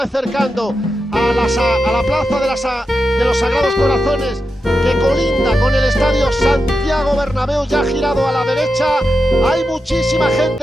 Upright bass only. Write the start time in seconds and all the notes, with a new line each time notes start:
1.13 C2
2.00 G1
2.88 C2
3.61 muted upright bass stroke
3.77 G1
4.64 F1
5.51 G1
6.39 F1
7.27 G1
8.15 A#1
8.87 muted upright bass stroke
9.01 F1
9.46 B1
9.90 A#1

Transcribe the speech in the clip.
acercando a la, sa- a la plaza de, de los Sagrados Corazones que colinda con el estadio Santiago Bernabéu, ya girado a la derecha. Hay muchísima gente